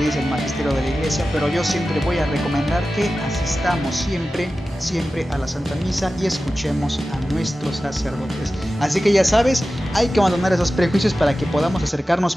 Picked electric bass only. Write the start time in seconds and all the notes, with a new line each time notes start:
0.06 D2
0.38 D2
0.55 D2
0.71 D2
0.87 D2
1.03 A1
1.20 G1
1.36 G1
1.53 G1
1.69 G1
1.85 G1
2.03 G1
2.19 G1
2.35 D2
2.51 G#1
2.68 A1
3.01 A1
3.18 A1
3.35 E1
3.51 E1
3.68 B1
3.85 E1
4.01 E1
4.16 E1
4.33 E1
4.50 G#1
4.67 B1
4.83 E2
4.99 E1
5.15 E1
5.32 E1
5.48 E1
5.65 E1
5.81 G#1
5.98 B1
6.15 E2
6.31 C#2
6.48 D2
6.65 D2
6.81 D2
6.98 D2
7.14 F#2
7.31 A2
7.48 D3
7.64 D2
7.81 D2
7.96 D2
8.14 D2
8.31 D2
8.45 F#2
8.62 A2
8.79 D3
8.97 D2
9.12 D2
9.28 E1
9.45 E1
9.62 E1
9.78 G#1
9.94 B1
10.12 E2
10.29 E1
10.44 E1
10.61 E1
10.78 E1
10.95 E1
11.10 G#1
11.27 B1
11.44 E2
11.60 C#2
11.76 D2